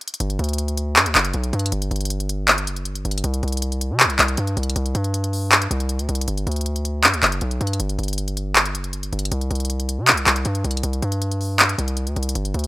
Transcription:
0.01 closed hi-hat
0.08 closed hi-hat
0.14 closed hi-hat
0.20 808-style bass G1, closed hi-hat
0.30 closed hi-hat
0.39 808-style bass D2, closed hi-hat
0.44 closed hi-hat
0.49 closed hi-hat
0.53 closed hi-hat
0.58 closed hi-hat
0.68 closed hi-hat
0.77 closed hi-hat
0.96 808-style bass G2, clap, closed hi-hat
1.06 808-style bass D2, closed hi-hat
1.15 808-style bass F#1, clap, closed hi-hat
1.25 closed hi-hat
1.34 808-style bass B1, closed hi-hat
1.44 closed hi-hat
1.53 808-style bass G2, closed hi-hat
1.59 closed hi-hat
1.66 closed hi-hat
1.72 808-style bass G1, closed hi-hat
1.82 closed hi-hat
1.91 808-style bass G1, closed hi-hat
1.96 closed hi-hat
2.01 closed hi-hat
2.05 closed hi-hat
2.10 closed hi-hat
2.20 closed hi-hat
2.29 closed hi-hat
2.48 clap, closed hi-hat
2.58 closed hi-hat
2.67 808-style bass F#1, closed hi-hat
2.76 closed hi-hat
2.85 808-style bass G1, closed hi-hat
2.95 closed hi-hat
3.05 808-style bass G1, closed hi-hat
3.11 closed hi-hat
3.18 closed hi-hat
3.24 808-style bass C2, closed hi-hat
3.34 closed hi-hat
3.43 808-style bass C2, closed hi-hat
3.48 closed hi-hat
3.52 closed hi-hat
3.57 closed hi-hat
3.62 closed hi-hat
3.72 closed hi-hat
3.81 closed hi-hat
3.90 808-style bass C3
4.00 clap, closed hi-hat
4.05 808-style bass C2
4.10 closed hi-hat
4.19 808-style bass C2, clap, closed hi-hat
4.28 closed hi-hat
4.37 808-style bass G2, closed hi-hat
4.47 closed hi-hat
4.57 808-style bass C2, closed hi-hat
4.63 closed hi-hat
4.70 closed hi-hat
4.76 808-style bass C2, closed hi-hat
4.86 closed hi-hat
4.95 808-style bass G2, closed hi-hat
5.04 closed hi-hat
5.14 closed hi-hat
5.24 closed hi-hat
5.33 open hi-hat
5.51 clap, closed hi-hat
5.62 closed hi-hat
5.71 808-style bass C2, closed hi-hat
5.80 closed hi-hat
5.89 closed hi-hat
5.99 808-style bass D2, closed hi-hat
6.09 808-style bass C2, closed hi-hat
6.15 closed hi-hat
6.21 closed hi-hat
6.28 808-style bass G1, closed hi-hat
6.38 closed hi-hat
6.47 808-style bass D2, closed hi-hat
6.52 closed hi-hat
6.56 closed hi-hat
6.61 closed hi-hat
6.66 closed hi-hat
6.76 closed hi-hat
6.85 closed hi-hat
7.03 808-style bass G2, clap, closed hi-hat
7.13 808-style bass D2, closed hi-hat
7.23 808-style bass F#1, clap, closed hi-hat
7.32 closed hi-hat
7.41 808-style bass B1, closed hi-hat
7.51 closed hi-hat
7.61 808-style bass G2, closed hi-hat
7.67 closed hi-hat
7.73 closed hi-hat
7.80 808-style bass G1, closed hi-hat
7.89 closed hi-hat
7.99 808-style bass G1, closed hi-hat
8.03 closed hi-hat
8.08 closed hi-hat
8.13 closed hi-hat
8.18 closed hi-hat
8.28 closed hi-hat
8.37 closed hi-hat
8.55 clap, closed hi-hat
8.66 closed hi-hat
8.75 808-style bass F#1, closed hi-hat
8.84 closed hi-hat
8.93 808-style bass G1, closed hi-hat
9.03 closed hi-hat
9.13 808-style bass G1, closed hi-hat
9.19 closed hi-hat
9.25 closed hi-hat
9.32 808-style bass C2, closed hi-hat
9.41 closed hi-hat
9.51 808-style bass C2, closed hi-hat
9.55 closed hi-hat
9.60 closed hi-hat
9.65 closed hi-hat
9.70 closed hi-hat
9.80 closed hi-hat
9.89 closed hi-hat
9.98 808-style bass C3
10.07 clap, closed hi-hat
10.12 808-style bass C2
10.17 closed hi-hat
10.27 808-style bass C2, clap, closed hi-hat
10.36 closed hi-hat
10.45 808-style bass G2, closed hi-hat
10.55 closed hi-hat
10.64 808-style bass C2, closed hi-hat
10.71 closed hi-hat
10.77 closed hi-hat
10.83 808-style bass C2, closed hi-hat
10.93 closed hi-hat
11.02 808-style bass G2, closed hi-hat
11.12 closed hi-hat
11.22 closed hi-hat
11.32 closed hi-hat
11.41 open hi-hat
11.59 clap, closed hi-hat
11.69 closed hi-hat
11.78 808-style bass C2, closed hi-hat
11.88 closed hi-hat
11.97 closed hi-hat
12.07 808-style bass D2, closed hi-hat
12.16 808-style bass C2, closed hi-hat
12.23 closed hi-hat
12.29 closed hi-hat
12.35 808-style bass G1, closed hi-hat
12.45 closed hi-hat
12.54 808-style bass D2, closed hi-hat
12.59 closed hi-hat
12.64 closed hi-hat

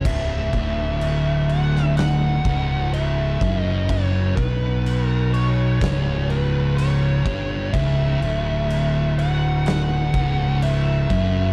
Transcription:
0.05 fingered electric bass C#1, distorted electric guitar C#2, lead electric guitar E5, kick, crash
0.53 fingered electric bass D1, distorted electric guitar D2, kick, crash
1.01 crash
1.49 lead electric guitar F#5, crash
1.76 snare
1.97 lead electric guitar F#5, snare, crash
2.45 fingered electric bass C#1, distorted electric guitar C#2, kick, crash
2.94 lead electric guitar E5, crash
3.41 fingered electric bass F#1, distorted electric guitar F#2, kick, crash
3.60 lead electric guitar D#5
3.89 lead electric guitar C#5, kick, crash
4.36 fingered electric bass B1, distorted electric guitar B2, lead electric guitar B4, kick, crash
4.86 crash
5.03 lead electric guitar A#4
5.34 lead electric guitar C#5, crash
5.81 fingered electric bass C#1, distorted electric guitar C#2, kick, snare, crash
6.30 lead electric guitar B4, crash
6.77 lead electric guitar C#5, crash
7.25 fingered electric bass G1, distorted electric guitar G2, kick, crash
7.73 fingered electric bass C#1, distorted electric guitar C#2, lead electric guitar E5, kick, crash
8.21 fingered electric bass D1, distorted electric guitar D2, crash
8.70 crash
9.19 lead electric guitar F#5, crash
9.66 lead electric guitar F#5, snare, crash
10.14 fingered electric bass C#1, distorted electric guitar C#2, kick, crash
10.62 lead electric guitar E5, crash
11.10 fingered electric bass F#1, distorted electric guitar F#2, kick, crash

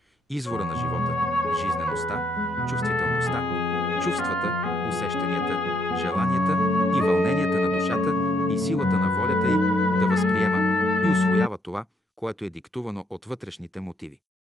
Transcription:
0.47 nylon-string guitar E2, oboe C#5
0.75 nylon-string guitar B2
0.98 nylon-string guitar G#3
1.22 nylon-string guitar B3
1.44 nylon-string guitar G#4
1.68 nylon-string guitar B3
1.88 nylon-string guitar G#4, oboe B4
2.13 nylon-string guitar B3
2.36 nylon-string guitar G#3
2.57 nylon-string guitar B2
2.81 nylon-string guitar G#3, oboe A4
3.04 nylon-string guitar B2
3.26 nylon-string guitar F2, oboe G#4
3.50 nylon-string guitar F3
3.72 nylon-string guitar B3
3.95 nylon-string guitar C#4
4.18 nylon-string guitar B3, oboe F4
4.43 nylon-string guitar F3
4.64 nylon-string guitar B3, oboe G#4
4.91 nylon-string guitar F3
5.14 nylon-string guitar C#4
5.40 nylon-string guitar B3
5.65 nylon-string guitar F3
5.90 nylon-string guitar B3
6.12 nylon-string guitar F#2, oboe C#5
6.37 nylon-string guitar C#3
6.58 nylon-string guitar A3
6.79 nylon-string guitar C#4
7.01 nylon-string guitar A4, oboe D#5
7.26 nylon-string guitar C#4
7.48 nylon-string guitar A4
7.72 nylon-string guitar C#4
7.93 nylon-string guitar A3, oboe C#5
8.15 nylon-string guitar C#3
8.38 nylon-string guitar A3
8.61 nylon-string guitar C#3
8.79 nylon-string guitar F#2, oboe B4
9.05 nylon-string guitar F#3
9.27 nylon-string guitar A3
9.48 nylon-string guitar D#4
9.69 nylon-string guitar A3
9.91 nylon-string guitar F#3
10.10 oboe A4
10.15 nylon-string guitar A3, oboe G#4
10.24 oboe A4
10.34 nylon-string guitar F#3
10.57 nylon-string guitar D#4
10.81 nylon-string guitar A3
11.02 nylon-string guitar F#3
11.26 nylon-string guitar A3

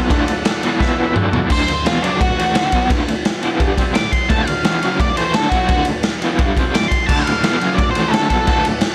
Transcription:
Already playing: overdriven electric guitar B3, transistor combo organ A4 D5 F#5
0.09 overdriven electric guitar D2 A2 D3, kick, ride
0.28 overdriven electric guitar D2 A2, ride
0.45 snare, ride
0.63 overdriven electric guitar E2 B2 E3, ride
0.79 overdriven electric guitar E2 B2 E3, transistor combo organ E4 B4 E5, kick, snare
1.12 overdriven electric guitar D2 A2 D3, transistor combo organ F#4 A4 D5, mid tom
1.32 overdriven electric guitar E2 B2 E3, floor tom
1.49 overdriven electric guitar D2 A2 D3, lead electric guitar C5, kick, crash
1.68 overdriven electric guitar D2 A2, ride
1.85 overdriven electric guitar E2 B2 E3, lead electric guitar F4, snare, ride
2.02 overdriven electric guitar F#2 C#3 F#3, lead electric guitar D4, ride
2.19 overdriven electric guitar D2 A2, lead electric guitar F#4, kick, ride
2.35 overdriven electric guitar A2 E3 A3
2.39 ride
2.53 overdriven electric guitar D2 A2 D3, snare, ride
2.71 overdriven electric guitar B2 F#3 B3, kick, ride
2.90 overdriven electric guitar D2 A2 D3, kick, ride
3.07 overdriven electric guitar D2 A2, ride
3.25 snare, ride
3.41 overdriven electric guitar E2 B2 E3, ride
3.60 overdriven electric guitar G2 D3 G3, kick, ride
3.76 overdriven electric guitar C3 G3 C4, kick, ride
3.94 overdriven electric guitar D2 A2, lead electric guitar D6, snare, ride
4.12 lead electric guitar C6, muted overdriven electric guitar stroke, kick, ride
4.29 overdriven electric guitar D2 A2 D3, lead electric guitar A5, kick, ride
4.47 overdriven electric guitar D2 A2, lead electric guitar F5, ride
4.64 overdriven electric guitar E2 B2 E3, snare, ride
4.83 overdriven electric guitar F#2 C#3 F#3, ride
5.00 overdriven electric guitar D2 A2, lead electric guitar D5, kick, ride
5.16 overdriven electric guitar A2 E3 A3, lead electric guitar C5, ride
5.34 overdriven electric guitar D2 A2 D3, lead electric guitar A4, snare, ride
5.49 overdriven electric guitar B2, lead electric guitar F#4, kick, ride
5.54 overdriven electric guitar F#3 B3
5.68 overdriven electric guitar D2 A2 D3, kick, ride
5.85 overdriven electric guitar D2 A2, ride
6.03 snare, ride
6.22 overdriven electric guitar E2 B2 E3, ride
6.39 overdriven electric guitar G2 D3 G3, kick, ride
6.57 overdriven electric guitar C3 G3 C4, kick, ride
6.74 overdriven electric guitar D2 A2, lead electric guitar D6, snare, ride
6.88 lead electric guitar C6, muted overdriven electric guitar stroke, kick, ride
7.06 transistor combo organ F#4 A4, lead electric guitar A5, kick, crash
7.10 overdriven electric guitar D2 A2 D3, transistor combo organ D5
7.24 overdriven electric guitar D2 A2, lead electric guitar F5, ride
7.43 overdriven electric guitar E2 B2 E3, snare, ride
7.60 overdriven electric guitar F#2 C#3 F#3, ride
7.75 overdriven electric guitar D2, lead electric guitar D5, kick, ride
7.79 overdriven electric guitar A2
7.91 lead electric guitar C5
7.95 overdriven electric guitar A2 E3 A3, ride
8.08 overdriven electric guitar D2, lead electric guitar A4
8.13 overdriven electric guitar A2 D3, snare, ride
8.29 overdriven electric guitar B2 F#3 B3, lead electric guitar A4, kick, ride
8.47 overdriven electric guitar D2 A2 D3, kick, ride
8.65 overdriven electric guitar D2 A2, ride
8.81 snare, ride

